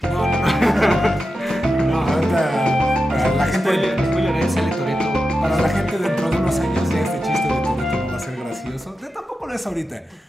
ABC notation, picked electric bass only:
X:1
M:4/4
L:1/8
Q:1/4=205
K:F
V:1 name="Picked electric bass" clef=bass
F,,,3 D,,3 G,,,2 | z3 C,,3 F,,2 | z3 D,,3 G,,,2 | z3 C,,3 F,,2 |
z3 D,,3 G,,,2 | z3 C,,3 F,,2 | z3 D,,3 G,,,2 | z3 C,,3 C,,2 |]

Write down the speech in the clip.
No, no, no. no, ahorita para la gente Spoiler, spoiler, eh, sale Toreto. para la gente dentro de unos años ya este chiste de Toreto no va a ser gracioso. Tampoco lo es ahorita.